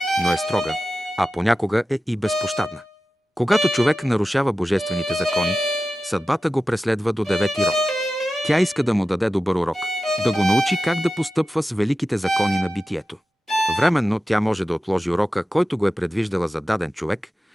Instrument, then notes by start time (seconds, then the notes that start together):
violin
0.07 G5
0.23 G5
0.38 D#5
0.69 F#5
2.26 D#5
3.51 D5
4.77 D5
5.09 D#5
5.25 D5 D#5
5.33 D#5
5.41 D5
7.26 D5
7.57 D#5
7.74 D#5
7.89 C5
8.20 D5
9.75 F#5
10.06 D#5
10.20 D#5
10.35 G5
10.68 F#5
12.25 G5
13.49 A5